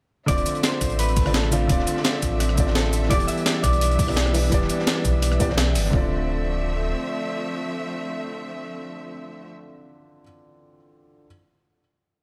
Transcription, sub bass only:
0.28 0.44 D1 loud
0.81 1.68 A1 loud
1.70 1.86 D1 loud
2.23 3.10 A1 loud
3.11 3.27 E1 loud
3.64 4.51 B1 medium
4.52 4.68 E1 loud
5.05 5.77 B1 loud
5.76 5.92 G1 loud
5.93 6.95 D1 loud

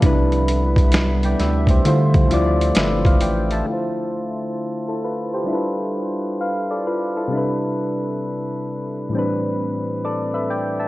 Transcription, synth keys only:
0.00 1.57 C3 medium
0.00 1.57 G3 medium
0.00 0.31 A4 medium
0.04 1.58 D4 medium
0.04 1.59 E4 medium
0.04 0.50 B4 loud
1.25 1.40 D5 soft
1.25 1.39 G5 medium
1.40 1.68 B4 medium
1.40 1.68 E5 medium
1.70 2.13 G4 medium
1.70 1.87 C5 medium
1.83 2.24 D3 medium
1.83 2.25 A3 medium
1.83 2.25 E4 medium
1.83 2.26 F4 medium
1.88 2.26 C5 loud
2.29 3.49 D3 medium
2.29 3.50 A3 medium
2.29 3.50 E4 medium
2.29 3.51 F4 medium
2.34 2.77 D5 loud
2.77 3.05 B4 medium
2.77 3.05 E5 medium
3.06 3.21 C5 medium
3.06 3.21 F5 medium
3.22 3.50 D5 medium
3.22 3.50 G5 medium
3.52 3.95 E5 soft
3.52 3.95 A5 medium
3.63 5.43 D3 medium
3.63 5.44 A3 medium
3.68 4.12 E4 medium
3.68 4.13 F4 medium
3.73 4.15 C5 medium
4.88 5.03 E4 soft
4.88 5.03 A4 medium
5.04 5.32 F4 soft
5.04 5.32 B4 medium
5.34 5.77 G4 medium
5.34 5.77 C5 medium
5.44 7.25 G3 medium
5.44 7.26 D4 medium
5.48 6.38 E4 medium
5.48 6.39 F4 medium
5.48 6.40 A4 medium
5.54 6.40 B4 medium
6.41 6.69 B4 soft
6.41 6.68 F5 medium
6.71 6.85 A4 soft
6.71 6.85 D5 medium
6.87 7.14 F4 medium
6.87 7.14 B4 medium
7.16 7.33 E4 soft
7.16 7.59 A4 medium
7.27 9.07 C3 medium
7.27 9.08 G3 medium
7.32 9.10 D4 medium
7.32 9.11 E4 medium
7.37 9.12 B4 medium
9.09 10.88 A2 medium
9.09 10.88 E3 medium
9.09 10.88 G3 medium
9.15 10.88 C4 medium
9.15 10.88 D4 medium
9.15 9.60 B4 medium
10.05 10.32 A4 soft
10.05 10.32 D5 medium
10.34 10.49 B4 medium
10.34 10.48 E5 medium
10.50 10.78 D5 medium
10.50 10.78 G5 medium
10.80 10.88 E5 soft
10.80 10.88 A5 soft

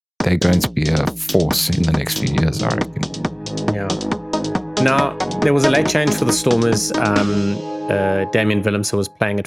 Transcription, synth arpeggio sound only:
3.68 3.73 D#4 medium
3.90 3.93 F#3 medium
4.12 4.17 G#3 medium
4.33 4.39 D#4 medium
4.55 4.58 F#3 medium
4.77 4.82 G#3 medium
4.99 5.04 D#4 medium
5.20 5.23 F#3 medium
5.42 5.47 G#3 medium
5.64 5.69 D#4 medium
5.86 5.89 F#3 medium
6.07 6.12 G#3 medium
6.29 6.34 D#4 medium
6.51 6.54 F#3 medium
6.72 6.78 G#3 medium
6.94 6.99 D#4 medium
7.16 7.36 G#3 medium

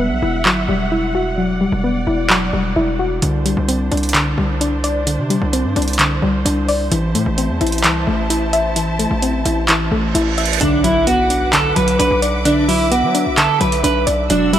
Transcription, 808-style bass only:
0.00 0.12 E1 loud
0.11 0.22 B1 loud
0.22 0.47 E1 loud
0.45 0.67 G1 loud
0.68 1.68 E1 loud
1.72 2.06 E1 loud
2.07 2.51 E1 loud
2.53 2.75 E1 loud
2.76 3.21 E1 loud
3.22 3.56 C2 loud
3.57 3.90 C2 loud
3.92 4.36 C2 loud
4.38 5.20 C2 loud
5.18 5.40 C3 loud
5.42 5.66 C2 loud
5.65 5.76 G2 loud
5.76 6.20 C2 loud
6.22 6.44 C2 loud
6.45 6.90 C2 loud
6.92 7.16 A1 loud
7.15 7.26 A2 medium
7.26 7.51 A1 loud
7.49 7.60 E2 loud
7.61 7.86 A1 loud
7.84 8.06 C2 medium
8.07 9.07 A1 loud
9.11 9.44 A1 loud
9.45 9.90 A1 loud
9.92 10.14 A1 loud
10.15 10.59 A1 loud
10.61 11.72 B1 loud
11.76 11.98 B1 loud
11.99 12.10 B1 loud
12.11 13.05 B1 loud
13.03 13.28 F#3 loud
13.26 13.48 B1 loud
13.61 13.83 B1 loud
13.84 14.06 B1 loud
14.07 14.29 B1 loud
14.30 14.59 E1 loud

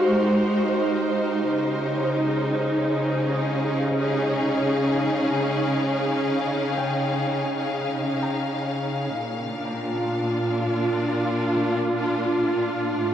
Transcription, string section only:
0.00 1.48 G#3 medium
0.00 9.17 D#4 medium
0.00 1.48 F#4 medium
0.00 4.18 G4 medium
0.00 3.94 C5 medium
1.48 9.17 C#3 medium
1.82 9.17 C#4 medium
3.01 9.18 G#4 medium
3.30 13.13 F5 medium
9.16 12.98 A#2 medium
9.45 13.13 D4 medium
9.80 13.13 F4 medium
12.98 13.13 A2 loud

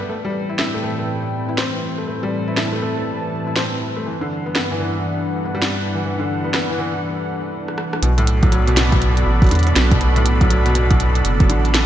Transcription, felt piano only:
0.00 0.11 F#3 medium
0.00 0.11 G3 medium
0.00 0.11 B3 medium
0.00 0.11 D4 medium
0.00 0.11 G4 medium
0.09 0.17 A3 medium
0.25 0.33 G3 medium
0.49 0.57 E4 medium
0.59 0.72 E4 medium
0.74 0.82 A3 medium
0.84 0.97 A3 medium
0.99 1.04 A3 medium
1.49 1.57 E4 medium
1.58 1.71 C4 medium
1.98 2.03 A3 medium
2.07 2.16 A3 medium
2.23 2.32 G3 medium
2.48 2.56 E4 medium
2.57 2.71 E4 medium
2.73 2.80 A3 medium
2.82 2.95 A3 medium
2.97 3.02 A3 medium
3.47 3.55 E4 medium
3.56 3.70 C4 medium
3.96 4.01 A3 medium
4.06 4.14 E3 medium
4.21 4.30 D3 medium
4.46 4.54 B3 medium
4.55 4.69 B3 medium
4.71 4.79 E3 medium
4.80 4.94 E3 medium
4.96 5.01 E3 medium
5.45 5.53 B3 medium
5.55 5.68 G3 medium
5.95 6.00 E3 medium
6.04 6.12 E3 medium
6.19 6.28 D3 medium
6.44 6.52 B3 medium
6.54 6.67 B3 medium
6.69 6.77 E3 medium
6.79 6.92 E3 medium
6.94 6.99 E3 medium
8.03 8.11 B2 medium
8.18 8.27 A2 loud
8.43 8.51 F#3 medium
8.52 8.66 F#3 loud
8.67 8.75 B2 loud
8.77 8.90 B2 loud
8.92 8.97 B2 medium
9.42 9.50 F#3 medium
9.51 9.65 D3 medium
9.91 9.96 B2 medium
10.01 10.09 B2 medium
10.16 10.25 A2 loud
10.41 10.49 F#3 medium
10.50 10.64 F#3 loud
10.66 10.74 B2 loud
10.75 10.89 B2 loud
10.91 10.96 B2 medium
11.40 11.48 F#3 medium
11.50 11.63 D3 loud

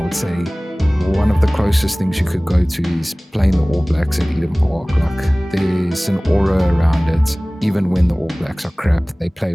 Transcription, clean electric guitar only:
0.00 0.43 G3 medium
0.00 0.43 G4 loud
0.46 0.77 E3 medium
0.46 0.76 E4 medium
0.80 1.11 F#3 medium
0.80 1.11 F#4 medium
1.14 2.12 A3 medium
1.14 2.12 A4 medium
4.89 5.88 G3 medium
4.89 5.87 G4 loud
5.91 6.22 E3 medium
5.91 6.22 E4 medium
6.26 6.57 F#3 medium
6.26 6.56 F#4 medium
6.59 7.58 A3 medium
6.59 7.57 A4 medium

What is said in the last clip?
would say one of the closest things you could go to is playing the All Blacks at Eden Park. Like there's an aura around it even when the All Blacks are crap, they play